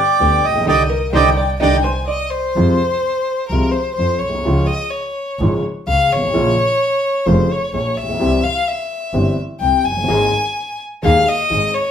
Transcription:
Already playing: violin G5
0.00 bandoneon D5
0.20 upright piano D2 D3 G3 B3 G4, double bass D2, string section D4 G4 B4
0.44 double bass A#1, bandoneon D#5
0.49 upright piano A1
0.55 upright piano A#1
0.61 upright piano B1
0.65 double bass C2, upright piano D3 D#3 G3, string section D4 D#4 G4, bandoneon D5 D#5 G5, violin D#5
0.90 hollow-body jazz guitar A#4
1.12 double bass C2, upright piano D3 D#3 G3, string section D4 D#4 G4, hollow-body jazz guitar C5, bandoneon D5 D#5 G5, violin G5
1.37 hollow-body jazz guitar D5
1.59 double bass C2, upright piano D3 D#3 G3, string section D4 D#4 G4, bandoneon D5 D#5 G5, hollow-body jazz guitar D#5, violin G5
1.82 hollow-body jazz guitar C5, violin G#5
2.07 hollow-body jazz guitar D5, violin D#5
2.30 violin C5
2.56 double bass F2, upright piano F2 C3 F3 G#3 F4
3.48 double bass C2, upright piano C2 C3 F3 G#3, violin A#4
3.52 upright piano F4
3.71 violin C5
3.94 double bass F2, violin C5
3.99 upright piano F2 F3
4.19 double bass B1, violin C#5
4.29 upright piano A#1
4.34 upright piano B1
4.41 upright piano C2
4.45 double bass C#2, upright piano C#2 C#3 F3 G#3 F4
4.67 violin D#5
4.90 violin C#5
5.39 double bass G#1, upright piano G#1 G#2 C#3 F3 G#3 F4
5.87 double bass C#2, upright piano C#2 C#3, violin F5
6.10 double bass G#1, violin C#5
6.16 upright piano G1
6.22 upright piano G#1
6.28 upright piano A1
6.33 double bass A#1, upright piano A#1 A#2 C#3 F3 A#3 F4
7.26 upright piano F1 F2 C#3 F3 A#3 F4, double bass F1, violin C5
7.51 violin C#5
7.73 double bass A#1, upright piano A#1 A#2, violin C#5
7.97 double bass A#1, violin E5
8.02 upright piano A1
8.09 upright piano A#1
8.13 upright piano B1
8.19 upright piano C2 C3 E3 G3 C4 G4, double bass C2
8.43 violin F5
8.67 violin E5
9.13 double bass G1, upright piano G1 G2 E3 G3 C4 G4
9.60 double bass C2, upright piano C2 C3, violin G5
9.85 double bass F#1, violin G#5
9.91 upright piano F1
9.96 upright piano F#1
10.04 upright piano G1 D#3
10.08 double bass G#1, upright piano G#1 G#2 G#3 A#3 G#4, string section A#3 D#4 G#4
11.03 upright piano D#1 D#2 D#3 G#3 A#3 G#4, double bass D#2, string section A#3 D#4 G#4, violin F5
11.28 violin D#5
11.50 upright piano G#1 G#2, double bass G#1, string section A#3 D#4 G#4
11.74 violin C#5

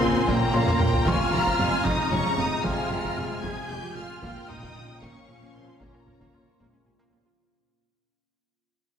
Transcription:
Already playing: french horn section C#3 A#3, ambient pad C#3 A#3 F4 F5, viola section C4, violin section C6
0.01 double bass section A#1, cello section A#2, synth pluck F4, violin section G#5
0.15 synth pluck F4
0.27 double bass section A#1, cello section A#2, viola section A#3, synth pluck A#3, violin section G5 A#5, taiko
0.42 synth pluck C#4
0.54 double bass section A#1, cello section A#2, synth pluck C#4, felt piano C#5 C6, violin section F5
0.67 synth pluck A#3, taiko low-mid
0.80 double bass section A#1, cello section A#2, synth pluck F4, violin section G5, taiko low-mid
0.93 synth pluck F4, taiko low
1.06 double bass section F1, cello section F2, french horn section C3 G#3, ambient pad C3 G#3 F4 F5, synth pluck F3, viola section F4, violin section G#5 F6, felt piano C#6, taiko
1.20 synth pluck F4, taiko rim
1.32 double bass section F1, cello section F2, synth pluck F4, violin section A#5, taiko low-mid
1.47 synth pluck F3, taiko
1.59 double bass section F1, cello section F2, synth pluck C4, violin section G#5
1.73 synth pluck C4
1.86 double bass section F1, cello section F2, synth pluck F3, viola section D#4, violin section A#5 D#6, taiko
2.00 synth pluck G#3
2.12 double bass section F1, cello section F2, synth pluck G#3, viola section C#4, violin section C#6
2.26 synth pluck F3
2.38 double bass section F1, cello section F2, synth pluck C4, viola section D#4, violin section D#6
2.52 synth pluck C4
2.64 double bass section F1, cello section F2, synth pluck F3, viola section F4, violin section G#5 F6, felt piano C6, taiko
2.79 synth pluck F4
2.91 double bass section F1, cello section F2, synth pluck F4, violin section A#5, taiko low-mid
3.04 synth pluck F3, taiko
3.17 double bass section F1, cello section F2, synth pluck C4, violin section G#5
3.31 synth pluck C4
3.43 double bass section F1, cello section F2, synth pluck F3, viola section G#4, violin section G#6, taiko
3.57 synth pluck G#3, taiko rim
3.69 double bass section F1, cello section F2, synth pluck G#3, viola section G4, violin section G6
3.83 synth pluck F3
3.96 double bass section F1, cello section F2, synth pluck C4, viola section F4, violin section F6
4.10 synth pluck C4
4.22 double bass section A#1, cello section A#2, french horn section F3 C#4, synth pluck A#3, ambient pad A#3 C#4, viola section F4, violin section G5 F6, taiko
4.37 synth pluck A#4
4.49 double bass section A#1, cello section A#2, viola section D#4, synth pluck A#4, felt piano A#5, violin section D#6, taiko low-mid
4.63 synth pluck A#3, taiko
4.75 double bass section A#1, cello section A#2, synth pluck F4
4.89 synth pluck F4
5.01 double bass section A#1, cello section A#2, synth pluck A#3, viola section C#4, violin section F5 C#6, taiko
5.15 synth pluck C#4
5.28 double bass section A#1, cello section A#2, synth pluck C#4
5.42 synth pluck A#3
5.53 double bass section A#1, cello section A#2, viola section C4, synth pluck F4, violin section C6
5.68 synth pluck F4
5.80 double bass section A#1, cello section A#2, viola section A#3, synth pluck A#3, violin section C#5 A#5, taiko
5.94 synth pluck A#4, taiko rim
6.07 double bass section A#1, cello section A#2, synth pluck A#4, taiko low-mid
6.20 synth pluck A#3, taiko
6.33 double bass section A#1, cello section A#2, synth pluck F4, felt piano C6
6.47 synth pluck F4
6.59 double bass section A#1, cello section A#2, french horn section G#3, synth pluck A#3, taiko
6.73 synth pluck C#4
6.85 double bass section A#1, cello section A#2, french horn section G3, synth pluck C#4
6.99 synth pluck A#3, taiko rim
7.11 double bass section A#1, cello section A#2, french horn section F3, synth pluck F4
7.26 synth pluck F4

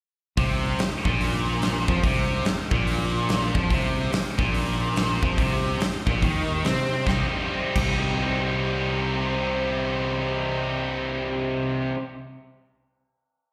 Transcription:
0.37 fingered electric bass C2, distorted electric guitar C3, tonewheel organ C4 G4 D#5, kick, open hi-hat
0.79 muted fingered electric bass stroke, muted distorted electric guitar stroke, snare, open hi-hat
1.05 fingered electric bass A#1, distorted electric guitar A#2, kick
1.21 open hi-hat
1.62 snare, open hi-hat
1.88 fingered electric bass F2, distorted electric guitar F3, kick
2.04 fingered electric bass C2, distorted electric guitar C3, kick, open hi-hat
2.45 muted fingered electric bass stroke, muted distorted electric guitar stroke, snare, open hi-hat
2.71 fingered electric bass A#1, distorted electric guitar A#2, kick
2.87 open hi-hat
3.29 snare, open hi-hat
3.55 fingered electric bass F2, distorted electric guitar F3, kick
3.70 fingered electric bass C2, distorted electric guitar C3, tonewheel organ G4 C5 D#5, kick, open hi-hat
4.12 muted fingered electric bass stroke, muted distorted electric guitar stroke, snare, open hi-hat
4.39 fingered electric bass A#1, distorted electric guitar A#2, kick
4.54 open hi-hat
4.96 snare, open hi-hat
5.23 fingered electric bass F2, distorted electric guitar F3, kick
5.38 fingered electric bass C2, distorted electric guitar C3, kick, open hi-hat
5.80 muted fingered electric bass stroke, muted distorted electric guitar stroke, snare, open hi-hat
6.07 fingered electric bass A#1, distorted electric guitar A#2, kick
6.22 fingered electric bass D#2, distorted electric guitar D#3, kick, open hi-hat
6.64 fingered electric bass C3, distorted electric guitar C4, snare, open hi-hat
7.05 fingered electric bass C2, distorted electric guitar C3 G3 C4 D#4, tonewheel organ C4 G4 D#5, kick, snare
7.75 fingered electric bass C2, distorted electric guitar C3 G3 C4 D#4, kick, crash

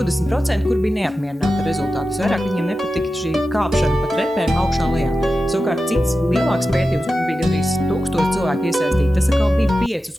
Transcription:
Already playing: upright bass C#2, nylon-string guitar F#4, twelve-string acoustic guitar F#4, mandolin A#4
0.26 nylon-string guitar C#4
0.64 upright bass D2, nylon-string guitar F#4
1.04 nylon-string guitar C#4
1.42 upright bass G1, nylon-string guitar G3, twelve-string acoustic guitar F#4
1.81 nylon-string guitar D4
2.21 nylon-string guitar G3, mandolin B4
2.28 mandolin C#5
2.38 mandolin B4
2.58 nylon-string guitar D4
2.79 mandolin C#5
2.96 upright bass D2, nylon-string guitar F#4
3.34 nylon-string guitar D4, mandolin D5
3.72 upright bass F1, nylon-string guitar F#4, twelve-string acoustic guitar A4, mandolin D5
4.10 nylon-string guitar D4, mandolin E5
4.47 upright bass E1, nylon-string guitar E3, twelve-string acoustic guitar G4
4.85 nylon-string guitar B3
5.22 nylon-string guitar G4, mandolin C#5
5.59 nylon-string guitar B3
5.78 mandolin D5
5.95 upright bass B1, nylon-string guitar B4
6.33 nylon-string guitar B3, mandolin E5
6.69 upright bass F1, nylon-string guitar G4, mandolin E5
7.06 nylon-string guitar B3, mandolin F#5
7.42 upright bass F#1, nylon-string guitar F#3, twelve-string acoustic guitar F#4
7.80 nylon-string guitar C#4
8.17 nylon-string guitar F#3, mandolin A#4
8.53 nylon-string guitar C#4
8.74 mandolin B4
8.91 upright bass C#2, nylon-string guitar F#3
9.29 nylon-string guitar C#4, mandolin C#5
9.67 upright bass A#1, nylon-string guitar F#3, mandolin A#4

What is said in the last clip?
20%, kur bija neapmierināti ar rezultātu. Vairāk viņiem nepatika šī kāpšana pa trepēm augšā lejā. Savukārt cits lielāks pētījums, kur bija gandrīz tūkstoši cilvēku iesaistīti, tas atkal bija piecus